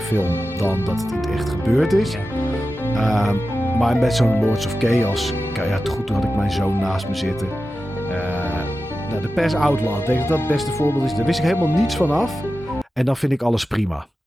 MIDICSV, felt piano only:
0, 0, Header, 1, 2, 480
1, 0, Start_track
1, 0, Tempo, 471328
1, 1146, Time_signature, 7, 3, 24, 8
1, 13052, End_track
2, 0, Start_track
2, 0, Title_t, "Felt piano"
2, 0, Program_c, 0, 0
2, 0, Note_on_c, 0, 69, 71
2, 150, Note_off_c, 0, 69, 0
2, 181, Note_on_c, 0, 60, 69
2, 590, Note_off_c, 0, 60, 0
2, 659, Note_on_c, 0, 67, 69
2, 865, Note_off_c, 0, 67, 0
2, 891, Note_on_c, 0, 57, 63
2, 1100, Note_off_c, 0, 57, 0
2, 1139, Note_on_c, 0, 65, 79
2, 1548, Note_off_c, 0, 65, 0
2, 1623, Note_on_c, 0, 60, 71
2, 1827, Note_off_c, 0, 60, 0
2, 1860, Note_on_c, 0, 69, 76
2, 2269, Note_off_c, 0, 69, 0
2, 2342, Note_on_c, 0, 60, 74
2, 2547, Note_off_c, 0, 60, 0
2, 2579, Note_on_c, 0, 69, 64
2, 2785, Note_off_c, 0, 69, 0
2, 2825, Note_on_c, 0, 60, 80
2, 3231, Note_off_c, 0, 60, 0
2, 3303, Note_on_c, 0, 70, 73
2, 3507, Note_off_c, 0, 70, 0
2, 3545, Note_on_c, 0, 60, 72
2, 3952, Note_off_c, 0, 60, 0
2, 4023, Note_on_c, 0, 70, 72
2, 4227, Note_off_c, 0, 70, 0
2, 4257, Note_on_c, 0, 60, 68
2, 4463, Note_off_c, 0, 60, 0
2, 4508, Note_on_c, 0, 67, 77
2, 4913, Note_off_c, 0, 67, 0
2, 4985, Note_on_c, 0, 59, 71
2, 5188, Note_off_c, 0, 59, 0
2, 5221, Note_on_c, 0, 67, 68
2, 5629, Note_off_c, 0, 67, 0
2, 5713, Note_on_c, 0, 59, 70
2, 5912, Note_off_c, 0, 59, 0
2, 5951, Note_on_c, 0, 67, 62
2, 6152, Note_off_c, 0, 67, 0
2, 6194, Note_on_c, 0, 60, 69
2, 6596, Note_off_c, 0, 60, 0
2, 6669, Note_on_c, 0, 67, 60
2, 7074, Note_off_c, 0, 67, 0
2, 7151, Note_on_c, 0, 60, 59
2, 7352, Note_off_c, 0, 60, 0
2, 7393, Note_on_c, 0, 67, 61
2, 7593, Note_off_c, 0, 67, 0
2, 7644, Note_on_c, 0, 62, 59
2, 8042, Note_off_c, 0, 62, 0
2, 8112, Note_on_c, 0, 70, 62
2, 8515, Note_off_c, 0, 70, 0
2, 8586, Note_on_c, 0, 62, 64
2, 8789, Note_off_c, 0, 62, 0
2, 8822, Note_on_c, 0, 70, 61
2, 9027, Note_off_c, 0, 70, 0
2, 9066, Note_on_c, 0, 62, 64
2, 9269, Note_off_c, 0, 62, 0
2, 9308, Note_on_c, 0, 67, 56
2, 9510, Note_off_c, 0, 67, 0
2, 9550, Note_on_c, 0, 63, 78
2, 9954, Note_off_c, 0, 63, 0
2, 10016, Note_on_c, 0, 70, 62
2, 10427, Note_off_c, 0, 70, 0
2, 10509, Note_on_c, 0, 63, 60
2, 10711, Note_off_c, 0, 63, 0
2, 10749, Note_on_c, 0, 68, 65
2, 10951, Note_off_c, 0, 68, 0
2, 10989, Note_on_c, 0, 63, 63
2, 11394, Note_off_c, 0, 63, 0
2, 11460, Note_on_c, 0, 70, 62
2, 11869, Note_off_c, 0, 70, 0
2, 11950, Note_on_c, 0, 62, 65
2, 12151, Note_off_c, 0, 62, 0
2, 12184, Note_on_c, 0, 70, 57
2, 12388, Note_off_c, 0, 70, 0
2, 12425, Note_on_c, 0, 62, 63
2, 12628, Note_off_c, 0, 62, 0
2, 12663, Note_on_c, 0, 67, 57
2, 12867, Note_off_c, 0, 67, 0
2, 12904, Note_on_c, 0, 60, 68
2, 13052, Note_off_c, 0, 60, 0
2, 13052, End_track
0, 0, End_of_file